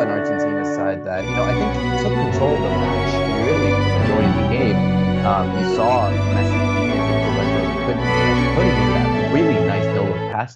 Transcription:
0.00 0.98 D3 soft
0.00 0.98 D4 soft
0.00 0.98 F#4 soft
0.00 0.97 D5 soft
1.17 2.28 B1 soft
1.17 2.29 B3 soft
1.17 1.54 D4 soft
1.17 3.41 F#4 soft
1.17 2.29 B4 soft
1.17 2.29 F#5 soft
1.17 1.54 D6 medium
1.56 1.76 C#4 soft
1.56 1.76 C#6 medium
1.75 2.14 B3 soft
1.75 2.13 B5 medium
2.13 2.32 A3 soft
2.13 2.32 A5 medium
2.32 3.44 F#1 soft
2.32 2.69 A#3 soft
2.32 3.41 C#4 soft
2.32 3.41 A#4 soft
2.32 3.40 E5 soft
2.32 2.69 A#5 medium
2.69 2.88 B3 medium
2.69 2.88 B5 medium
2.88 3.44 C#4 medium
2.88 3.43 C#6 medium
3.43 3.99 G1 medium
3.43 3.97 B3 medium
3.43 3.82 D4 medium
3.43 3.97 D4 medium
3.43 3.96 B4 medium
3.43 3.96 D5 medium
3.43 3.82 D6 medium
3.81 4.00 B3 medium
3.81 4.00 B5 medium
4.00 4.57 E1 medium
4.00 4.19 A3 medium
4.00 4.54 C#4 medium
4.00 4.54 E4 medium
4.00 4.54 G4 medium
4.00 4.54 C#5 medium
4.00 4.19 A5 medium
4.19 4.27 F#3 medium
4.19 4.38 F#5 medium
4.38 4.46 G3 soft
4.38 4.57 G5 medium
4.58 5.55 F#1 soft
4.58 5.53 F#3 soft
4.58 5.12 B3 soft
4.58 5.12 D4 soft
4.58 5.12 B4 soft
4.58 5.12 D5 soft
4.58 5.53 F#5 medium
5.15 5.52 C#4 soft
5.15 5.52 F#4 soft
5.15 5.34 C#5 medium
5.36 5.55 B4 soft
5.55 5.74 F#4 soft
5.55 5.75 A#4 soft
5.55 5.74 F#6 medium
5.74 6.85 G1 soft
5.74 7.96 B3 soft
5.74 6.85 D4 soft
5.74 6.13 E4 soft
5.74 6.85 B4 soft
5.74 7.97 E5 soft
5.74 6.13 E6 medium
6.13 6.32 D4 medium
6.13 6.32 D6 medium
6.32 6.51 E4 medium
6.32 6.51 E6 medium
6.51 6.89 D4 medium
6.51 6.89 D6 medium
6.88 7.98 A1 medium
6.88 7.26 C#4 medium
6.88 7.96 G4 soft
6.88 7.96 A4 soft
6.88 7.26 C#6 medium
7.25 7.44 B3 medium
7.25 7.45 B5 medium
7.44 7.81 C#4 medium
7.44 7.81 C#6 medium
7.99 9.11 B1 medium
7.99 8.35 B3 medium
7.99 8.53 B3 medium
7.99 8.53 F#4 medium
7.99 8.53 A4 medium
7.99 8.53 D5 medium
7.99 8.35 B5 medium
8.37 8.45 C#4 medium
8.37 8.56 C#6 medium
8.56 9.15 B3 medium
8.56 8.95 B3 medium
8.56 8.85 F#4 medium
8.56 9.14 A4 medium
8.56 9.15 D5 medium
8.56 8.95 B5 medium
8.86 9.16 G4 soft
8.95 9.15 A3 soft
8.95 9.15 A5 medium
9.15 10.16 A1 soft
9.15 10.16 E3 soft
9.15 10.14 C#4 soft
9.15 9.71 A4 soft
9.15 10.14 A4 soft
9.15 10.16 E5 medium
9.15 9.72 E5 soft
9.74 9.94 C#5 medium
9.95 10.16 B4 soft
10.15 10.32 A4 soft

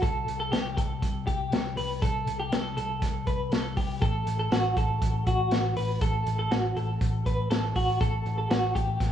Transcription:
0.02 0.23 C2 medium
0.02 0.38 A4 medium
0.02 kick loud
0.02 closed hi-hat medium
0.27 0.48 C2 medium
0.27 closed hi-hat medium
0.40 0.51 A4 medium
0.52 0.73 C2 medium
0.52 0.77 G4 medium
0.52 snare medium
0.52 closed hi-hat medium
0.77 0.98 C2 medium
0.77 1.24 A4 medium
0.77 kick medium
0.77 closed hi-hat medium
1.02 1.23 C2 medium
1.02 kick medium
1.02 closed hi-hat medium
1.27 1.48 C2 medium
1.27 1.74 G4 medium
1.27 kick medium
1.27 closed hi-hat medium
1.52 1.73 C2 medium
1.52 snare medium
1.52 closed hi-hat medium
1.77 1.98 C2 medium
1.77 2.02 B4 medium
1.77 open hi-hat medium
2.02 2.23 C2 medium
2.02 2.37 A4 medium
2.02 kick loud
2.02 closed hi-hat medium
2.27 2.48 C2 medium
2.27 closed hi-hat medium
2.39 2.52 G4 medium
2.52 2.73 C2 medium
2.52 2.76 A4 medium
2.52 snare loud
2.52 closed hi-hat medium
2.77 2.98 C2 medium
2.77 3.24 A4 medium
2.77 closed hi-hat medium
3.02 3.23 C2 medium
3.02 kick medium
3.02 snare soft
3.02 closed hi-hat medium
3.27 3.48 C2 medium
3.27 3.52 B4 medium
3.27 kick medium
3.27 closed hi-hat soft
3.52 3.73 C2 medium
3.52 3.76 A4 medium
3.52 snare medium
3.52 closed hi-hat medium
3.77 3.98 C2 medium
3.77 4.01 G4 medium
3.77 kick medium
3.77 open hi-hat medium
4.02 4.23 A1 medium
4.02 4.37 A4 medium
4.02 kick loud
4.02 closed hi-hat medium
4.27 4.47 A1 medium
4.27 closed hi-hat medium
4.40 4.52 A4 medium
4.52 4.72 A1 medium
4.52 4.77 F#4 medium
4.52 snare medium
4.52 closed hi-hat medium
4.77 4.97 A1 medium
4.77 5.24 A4 medium
4.77 kick medium
4.77 closed hi-hat medium
5.02 5.22 A1 medium
5.02 kick medium
5.02 closed hi-hat medium
5.27 5.47 A1 medium
5.27 5.74 F#4 medium
5.27 kick medium
5.27 closed hi-hat medium
5.51 5.72 A1 medium
5.51 snare medium
5.51 closed hi-hat medium
5.76 5.97 A1 medium
5.76 6.01 B4 medium
5.76 open hi-hat medium
6.01 6.22 A1 medium
6.01 6.37 A4 medium
6.01 kick loud
6.01 closed hi-hat medium
6.26 6.47 A1 medium
6.26 closed hi-hat medium
6.39 6.51 A4 medium
6.51 6.72 A1 loud
6.51 6.76 F#4 medium
6.51 snare loud
6.51 closed hi-hat medium
6.76 6.96 A1 medium
6.76 7.23 A4 medium
6.76 closed hi-hat medium
7.01 7.21 A1 loud
7.01 kick medium
7.01 closed hi-hat medium
7.26 7.47 A1 medium
7.26 7.50 B4 medium
7.26 kick medium
7.26 closed hi-hat medium
7.51 7.71 A1 medium
7.51 7.76 A4 medium
7.51 snare loud
7.51 closed hi-hat medium
7.76 7.96 A1 loud
7.76 8.00 F#4 medium
7.76 kick medium
7.76 open hi-hat medium
8.01 8.21 A1 medium
8.01 8.36 A4 loud
8.01 kick loud
8.01 closed hi-hat medium
8.25 8.46 A1 medium
8.25 closed hi-hat medium
8.38 8.50 A4 medium
8.50 8.71 A1 medium
8.50 8.75 F#4 medium
8.50 snare loud
8.50 closed hi-hat medium
8.75 8.96 A1 medium
8.75 9.12 G4 medium
8.75 kick medium
8.75 closed hi-hat medium
9.00 9.12 A1 medium
9.00 kick medium
9.00 snare soft
9.00 closed hi-hat medium

